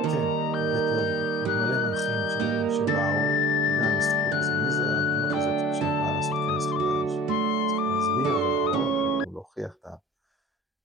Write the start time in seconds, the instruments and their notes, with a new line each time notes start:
Already playing: steel-string acoustic guitar G3 A#3 D#4
0.04 steel-string acoustic guitar D#3 A#4, harmonium G3 D#4 A#4, tin whistle A#5
0.53 tin whistle G6
0.98 steel-string acoustic guitar D#4
1.45 steel-string acoustic guitar G3, tin whistle F#6
1.92 tin whistle G6
2.40 steel-string acoustic guitar A#3 D#4 A#4
2.87 steel-string acoustic guitar D3 A4, harmonium A3 D4, tin whistle A6
3.83 steel-string acoustic guitar G4
4.31 steel-string acoustic guitar D3, harmonium F#3, tin whistle F#6
5.30 steel-string acoustic guitar D4 A4, tin whistle G5
5.80 steel-string acoustic guitar D3 A4, tin whistle A5
6.31 tin whistle D6
6.48 tin whistle D#6
6.56 tin whistle D6
6.71 tin whistle C6 D6
6.80 steel-string acoustic guitar F#4
7.28 steel-string acoustic guitar A3, tin whistle C6
7.78 tin whistle D6
8.24 steel-string acoustic guitar D4 F#4 A4, tin whistle C6
8.66 tin whistle D#6
8.70 harmonium C#2 E3 C#4, steel-string acoustic guitar C#4 C#5, tin whistle C#6
9.19 tin whistle G#6